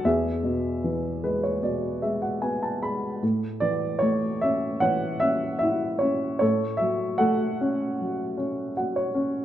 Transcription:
0.05 3.19 E2 medium
0.05 1.60 G#4 medium
0.05 1.59 E5 medium
0.43 1.61 B2 soft
0.84 2.39 E3 soft
1.24 2.01 G#3 soft
1.24 1.42 B4 medium
1.43 1.61 C#5 soft
1.62 3.19 B2 soft
1.62 2.00 D5 soft
2.02 2.81 G#3 soft
2.02 2.21 E5 soft
2.22 2.41 F#5 soft
2.42 3.20 B3 soft
2.42 2.61 G#5 soft
2.63 2.81 A5 soft
2.82 3.21 G#3 soft
2.82 3.20 B5 medium
3.23 6.37 A2 soft
3.60 4.80 E3 soft
3.60 3.99 D5 medium
3.99 5.58 A3 soft
3.99 4.42 C#5 medium
4.41 5.21 C#4 soft
4.41 4.79 E5 medium
4.80 6.36 E3 soft
4.80 5.97 C#5 medium
4.80 5.19 F#5 medium
5.20 6.01 C#4 soft
5.20 5.57 E5 medium
5.59 6.01 E5 medium
5.63 6.39 E4 soft
5.99 6.40 C#4 soft
5.99 6.37 C#5 medium
6.39 9.45 A2 medium
6.39 7.17 A4 medium
6.39 6.77 C#5 medium
6.77 7.99 F#3 medium
6.77 7.15 E5 medium
7.18 8.71 A3 soft
7.18 9.09 A4 medium
7.18 8.76 F#5 medium
7.61 8.36 C#4 medium
8.01 9.45 F#3 soft
8.37 9.13 C#4 soft
8.77 9.45 F#4 soft
8.77 8.94 F#5 soft
8.96 9.45 C#5 medium
9.15 9.45 C#4 medium

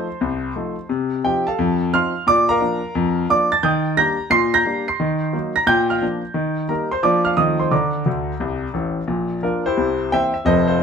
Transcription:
0.00 0.86 C5 medium
0.00 0.86 A5 medium
0.00 0.90 C6 medium
0.21 0.50 C2 medium
0.56 0.75 F3 soft
0.56 0.75 A3 medium
0.56 0.75 D#4 soft
0.89 1.19 C3 medium
1.24 1.43 F3 soft
1.24 1.43 C4 soft
1.24 1.44 D#4 soft
1.24 1.46 G4 medium
1.24 1.47 G5 medium
1.47 1.90 A4 medium
1.47 1.90 F5 medium
1.47 1.93 A5 medium
1.59 1.88 F2 loud
1.93 2.12 F3 medium
1.93 2.12 C4 soft
1.93 2.12 D#4 soft
1.93 2.25 F5 medium
1.93 2.26 C6 medium
1.93 2.27 F6 loud
2.27 2.56 A#2 medium
2.27 2.49 D5 medium
2.27 2.50 D6 loud
2.49 3.26 A#4 medium
2.49 3.26 F5 medium
2.49 3.29 A#5 loud
2.60 2.79 F3 soft
2.60 2.80 A#3 soft
2.60 2.80 D4 medium
2.95 3.24 F2 medium
3.30 3.48 F3 medium
3.30 3.49 A#3 medium
3.30 3.49 D4 medium
3.30 3.51 D5 medium
3.30 3.52 D6 loud
3.52 3.63 A5 medium
3.52 3.63 A6 loud
3.63 3.92 D#3 medium
3.63 3.95 G5 medium
3.63 3.96 D#6 medium
3.63 3.97 G6 medium
3.97 4.16 G3 medium
3.97 4.16 A#3 soft
3.97 4.16 D4 medium
3.97 4.30 A#5 medium
3.97 4.30 G6 medium
3.97 4.31 A#6 loud
4.30 4.60 A#2 medium
4.30 4.53 C6 medium
4.30 4.53 C7 loud
4.54 4.86 A#5 medium
4.54 4.86 G6 medium
4.54 4.88 A#6 loud
4.65 4.84 G3 soft
4.65 4.85 A#3 medium
4.65 4.85 D4 soft
4.88 5.53 C6 medium
4.88 5.56 C7 medium
5.00 5.29 D#3 medium
5.33 5.52 F#3 soft
5.33 5.52 A#3 soft
5.33 5.53 D#4 medium
5.56 5.67 A#5 medium
5.56 5.67 A#6 loud
5.67 5.96 A#2 loud
5.67 5.89 G5 medium
5.67 5.90 G6 loud
5.90 6.01 F5 medium
5.90 6.02 F6 medium
6.02 6.20 F3 soft
6.02 6.20 A#3 medium
6.02 6.21 D4 soft
6.34 6.64 D#3 medium
6.68 6.88 G3 soft
6.68 6.88 A#3 soft
6.68 6.88 D#4 medium
6.68 6.91 A#4 medium
6.68 6.92 A#5 medium
6.92 7.03 C5 medium
6.92 7.03 C6 medium
7.03 7.32 F3 medium
7.03 7.22 A#3 medium
7.03 7.23 D4 soft
7.03 7.25 D5 medium
7.03 7.26 D6 medium
7.25 7.37 F5 medium
7.25 7.37 F6 medium
7.37 7.66 D#3 medium
7.37 7.56 F3 soft
7.37 7.57 A3 soft
7.37 7.57 C4 soft
7.37 7.59 D#5 medium
7.37 7.60 D#6 medium
7.60 7.71 C5 medium
7.60 7.72 C6 medium
7.71 8.01 D3 medium
7.71 8.71 D5 medium
7.71 8.70 A#5 medium
7.71 8.74 D6 medium
8.06 8.32 D2 medium
8.06 8.31 D3 medium
8.40 8.66 C2 medium
8.40 8.65 C3 medium
8.74 9.00 A1 medium
8.74 9.00 A2 medium
9.07 9.37 A#1 medium
9.07 9.37 A#2 medium
9.43 9.61 F3 soft
9.43 9.61 A#3 soft
9.43 9.64 D4 medium
9.43 9.64 F4 medium
9.43 9.65 A#4 medium
9.66 10.08 E4 medium
9.66 10.08 G4 medium
9.66 10.11 C5 medium
9.77 10.06 C2 medium
9.77 10.06 C3 medium
10.12 10.30 E3 soft
10.12 10.30 A#3 soft
10.12 10.31 C4 soft
10.12 10.33 C5 medium
10.12 10.32 E5 medium
10.12 10.34 G5 loud
10.34 10.45 E5 medium
10.45 10.74 F1 medium
10.45 10.74 F2 medium
10.45 10.67 A4 medium
10.45 10.66 C5 medium
10.45 10.67 D#5 loud
10.68 10.83 F4 medium
10.68 10.83 A4 medium
10.68 10.83 C5 medium
10.79 10.83 F3 soft
10.79 10.83 A3 soft
10.79 10.83 D#4 medium

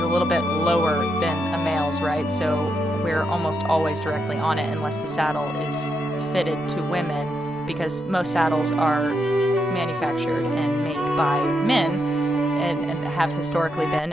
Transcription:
0.00 2.14 F#2 soft
0.00 0.42 B3 soft
0.00 0.41 D4 soft
0.00 1.30 D6 medium
0.41 1.27 A3 soft
0.41 0.87 D4 soft
0.86 1.32 F#4 soft
1.28 2.19 C#4 soft
1.28 1.76 E4 medium
1.28 2.18 A5 medium
1.74 2.19 D4 soft
2.17 3.12 G2 soft
2.17 2.67 B3 soft
2.17 3.17 D4 soft
2.17 3.13 D5 medium
2.65 3.16 A3 soft
3.14 4.10 G2 soft
3.14 3.61 G3 soft
3.14 4.08 E4 soft
3.14 4.08 A#5 medium
3.61 5.11 G3 soft
4.07 5.09 A2 soft
4.07 5.12 E4 soft
4.07 4.58 F#5 medium
4.56 5.07 E5 soft
5.08 7.93 D3 soft
5.08 7.97 A3 soft
5.08 6.04 F#4 soft
5.08 6.14 E5 soft
6.13 6.66 F#4 soft
6.13 7.68 D5 soft
6.65 7.18 G4 soft
7.16 7.68 A4 soft
7.67 8.17 B4 soft
8.18 9.00 B2 soft
8.18 9.12 D4 medium
8.18 8.66 B4 soft
8.18 8.67 F#5 soft
8.65 9.12 D5 soft
8.65 9.13 B5 soft
9.10 9.91 B2 soft
9.10 9.58 G4 medium
9.10 9.55 B4 soft
9.10 9.59 F#5 soft
9.53 10.03 F#4 medium
9.53 10.00 D5 soft
9.53 10.02 B5 soft
10.01 10.84 B2 soft
10.01 10.48 E4 medium
10.01 10.51 B4 soft
10.01 10.50 F#5 soft
10.48 10.94 D4 medium
10.48 10.96 D5 soft
10.48 10.94 B5 soft
10.94 11.78 D3 medium
10.94 11.45 F#4 medium
10.94 11.46 B4 soft
10.94 11.45 F#5 soft
11.43 11.90 E4 medium
11.43 11.91 D5 soft
11.43 11.90 B5 soft
11.88 12.70 D3 soft
11.88 13.26 D4 medium
11.88 12.39 B4 soft
11.88 12.36 F#5 soft
12.34 12.81 D5 soft
12.34 12.79 B5 soft
12.80 13.60 D3 medium
12.80 13.28 B4 soft
12.80 13.27 F#5 soft
13.26 13.70 D5 soft
13.26 13.69 B5 soft
13.70 13.99 D3 soft
13.70 13.99 F#4 medium
13.70 13.99 A5 soft
13.75 13.99 F#5 soft

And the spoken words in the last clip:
a little bit lower than a male's, right? So we're almost always directly on it unless the saddle is fitted to women because most saddles are manufactured and made by men and, and have historically been